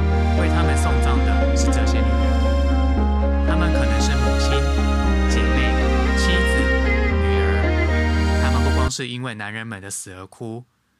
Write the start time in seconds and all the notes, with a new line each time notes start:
Already playing: D#2 D#3 G3 A#3 D#4 F4 G4
0.12 A#3
0.38 D#4
0.63 A#3
0.89 C#2 A#3
1.15 C4
1.41 C#4
1.49 C5
1.67 C4
1.93 A#3
2.20 C4
2.45 C#4
2.71 C4
2.96 C#2 G#3 C#4
3.12 G#4
3.22 C#4
3.48 D#4 F5
3.53 D#5
3.74 C#4
4.00 G#3
4.26 C#4
4.52 G#4
4.78 G#3
5.04 C2 G3 C4 D#4
5.15 G4
5.30 A#3
5.42 C5
5.56 C4
5.81 A#3 G4
6.07 G3 A#4
6.33 A#3
6.58 C4
6.84 A#3 G#4
7.10 D#2 G3 D#4 G4
7.37 A#3
7.42 A#4
7.63 D#4 F4
7.71 F5 G5
7.89 A#3 D#4
8.14 G3
8.40 A#3
8.66 D#4